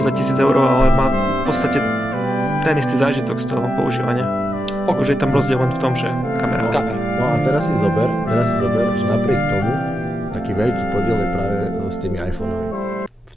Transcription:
0.10 0.76 C3 medium
0.10 0.43 G3 medium
0.10 0.44 E4 medium
0.10 1.42 E5 medium
0.45 0.79 B3 medium
0.45 1.10 G4 loud
0.78 1.13 A2 medium
0.78 1.13 C4 medium
1.11 1.44 G2 medium
1.11 1.45 G3 medium
1.11 1.47 C5 loud
1.45 1.78 F2 medium
1.45 1.80 B3 medium
1.45 2.14 D5 medium
1.45 1.97 F5 medium
1.79 2.15 A2 medium
1.79 2.12 A3 medium
2.13 2.49 B2 medium
2.13 2.57 G3 medium
2.13 2.47 B4 loud
2.13 3.20 G5 medium
2.47 2.81 D3 medium
2.47 2.84 B4 medium
2.81 3.15 B2 medium
2.81 3.13 B3 medium
2.81 3.26 D5 medium
3.15 3.49 B2 medium
3.15 3.49 A3 medium
3.50 3.83 C3 medium
3.50 3.83 G3 medium
3.50 4.15 E5 medium
3.50 4.15 G5 medium
3.84 4.18 B2 medium
3.84 4.18 A3 medium
4.18 4.70 G2 medium
4.18 5.51 G3 medium
4.18 4.83 B4 medium
4.18 4.54 E5 medium
4.53 5.20 D5 medium
4.87 5.20 B2 medium
4.87 5.57 D5 medium
5.20 5.54 D3 medium
5.20 5.57 F5 medium
5.55 5.88 C3 medium
5.55 6.22 E3 medium
5.55 6.23 C5 medium
5.55 6.23 G5 medium
5.90 6.25 B2 medium
6.23 6.57 C3 medium
6.23 6.90 A3 medium
6.23 6.93 A4 medium
6.23 6.90 F5 medium
6.57 7.23 A2 medium
6.90 7.24 G3 medium
6.90 7.60 D5 medium
6.90 7.57 F5 medium
7.24 7.60 D3 medium
7.24 7.57 F3 medium
7.58 8.25 E3 medium
7.58 7.91 G3 medium
7.58 8.25 C5 medium
7.58 8.25 G5 medium
7.92 8.27 A3 medium
8.26 8.92 A#2 medium
8.26 9.44 G3 medium
8.26 9.63 D5 medium
8.26 8.62 E5 medium
8.60 9.27 D5 medium
8.94 9.27 A#2 medium
9.27 9.61 D3 medium
9.27 9.64 F5 medium
9.61 9.95 C3 medium
9.61 10.29 E3 medium
9.61 10.30 G4 medium
9.61 10.14 G5 medium
9.96 10.30 A#2 medium
10.30 12.00 F2 medium
10.30 10.64 A3 medium
10.30 12.01 A4 medium
10.30 12.01 F5 medium
10.65 10.99 G3 medium
10.99 11.34 F3 medium
11.34 11.68 G3 medium
11.69 12.03 A3 medium
12.03 12.37 F3 medium
12.38 12.74 A3 medium
12.38 12.70 C4 medium
12.72 13.06 G3 medium
12.72 13.06 E4 medium
12.72 13.06 C5 medium

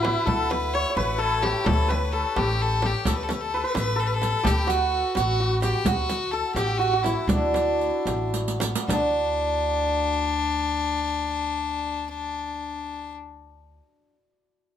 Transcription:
0.00 0.13 A1 medium
0.00 0.52 D4 medium
0.00 0.28 E4 medium
0.00 3.27 E4 medium
0.00 1.48 F#4 medium
0.00 0.25 A4 medium
0.00 0.96 B4 medium
0.05 frame drum medium
0.26 0.83 D2 medium
0.26 1.18 A4 medium
0.26 0.52 A4 medium
0.26 frame drum medium
0.50 0.75 B4 medium
0.50 frame drum medium
0.74 0.96 C#5 medium
0.74 0.89 C#5 loud
0.90 3.45 C#5 medium
0.97 1.53 A1 medium
0.97 1.21 B4 medium
0.97 1.88 B4 medium
0.97 frame drum medium
1.18 1.64 A4 medium
1.18 1.44 A4 medium
1.42 2.36 G4 medium
1.42 1.67 G4 medium
1.42 frame drum medium
1.64 2.23 D2 loud
1.64 2.13 A4 medium
1.64 1.91 A4 medium
1.64 frame drum medium
1.88 3.54 B4 medium
1.88 2.14 B4 medium
1.88 frame drum medium
2.12 2.39 A4 medium
2.12 3.06 A4 medium
2.36 2.92 A1 medium
2.36 2.82 G4 medium
2.36 2.63 G4 medium
2.36 frame drum medium
2.62 2.87 A4 medium
2.82 4.43 G4 medium
2.82 3.10 G4 medium
2.82 frame drum medium
3.05 3.62 D2 medium
3.05 3.57 A4 medium
3.05 3.17 A4 medium
3.05 riq medium
3.05 frame drum medium
3.16 3.25 B4 medium
3.23 3.33 A4 medium
3.29 3.42 B4 medium
3.29 riq soft
3.29 frame drum medium
3.40 3.65 A4 medium
3.54 3.96 A4 medium
3.54 3.63 B4 medium
3.64 3.74 B4 medium
3.64 3.76 B4 medium
3.74 4.32 A1 medium
3.74 6.47 B4 medium
3.74 4.01 B4 medium
3.74 riq soft
3.74 frame drum medium
3.96 6.33 A4 medium
3.96 4.09 A4 medium
3.96 riq soft
4.07 4.16 B4 medium
4.14 4.48 A4 medium
4.22 riq soft
4.22 frame drum medium
4.43 5.02 D2 medium
4.43 4.73 G4 medium
4.43 4.72 G4 medium
4.43 riq medium
4.43 frame drum medium
4.67 5.16 F#4 medium
4.67 riq soft
4.67 frame drum medium
5.15 5.72 A1 medium
5.15 5.40 F#4 medium
5.15 5.59 F#4 medium
5.15 riq medium
5.15 frame drum medium
5.40 5.69 F#4 medium
5.62 5.89 G4 medium
5.62 5.93 G4 medium
5.62 riq soft
5.62 frame drum medium
5.85 6.41 D2 medium
5.85 6.63 F#4 medium
5.85 6.33 F#4 medium
5.85 riq medium
5.85 frame drum medium
6.10 riq soft
6.10 frame drum medium
6.31 6.55 A4 medium
6.31 9.26 A4 medium
6.55 7.13 A1 medium
6.55 6.79 G4 medium
6.55 6.85 G4 medium
6.55 riq soft
6.55 frame drum medium
6.78 7.04 F#4 medium
6.78 6.93 F#4 medium
6.78 riq soft
6.93 10.19 F#4 medium
7.03 7.30 E4 medium
7.03 10.52 E4 medium
7.03 riq soft
7.03 frame drum medium
7.27 7.90 D2 loud
7.27 8.32 D4 medium
7.27 8.88 D4 medium
7.27 riq medium
7.27 frame drum medium
7.54 riq soft
7.54 frame drum medium
7.81 riq soft
8.06 8.72 A1 medium
8.06 riq soft
8.06 frame drum medium
8.34 riq medium
8.48 riq medium
8.60 riq medium
8.60 frame drum medium
8.75 riq medium
8.88 13.79 D2 medium
8.88 13.79 D4 medium
8.88 13.13 D4 medium
8.88 riq medium
8.88 frame drum medium

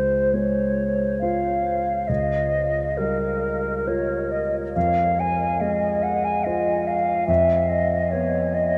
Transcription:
0.00 2.05 C#2 soft
0.00 0.35 C5 soft
0.33 1.74 G#3 soft
0.33 1.20 C#5 soft
1.21 2.05 F4 soft
1.21 2.06 C5 soft
1.21 2.09 F5 soft
2.08 4.72 C#2 soft
2.08 2.99 D#5 soft
2.97 4.41 G3 soft
2.97 3.89 A#4 soft
3.87 4.71 F4 soft
3.87 4.72 A#4 soft
3.87 4.33 C#5 soft
4.31 4.55 D#5 soft
4.75 7.25 F2 soft
4.75 5.21 F5 soft
5.20 5.62 G#5 soft
5.61 6.95 G#3 soft
5.61 6.04 D#5 soft
6.03 6.26 F#5 soft
6.24 6.45 G#5 soft
6.44 7.25 F4 soft
6.44 7.25 C5 soft
6.44 6.89 D#5 soft
6.87 7.27 F5 medium
7.27 8.77 F2 soft
7.27 7.71 E5 medium
7.69 8.13 D#5 soft
8.11 8.77 B3 soft
8.11 8.56 C#5 soft
8.55 8.77 D#5 soft

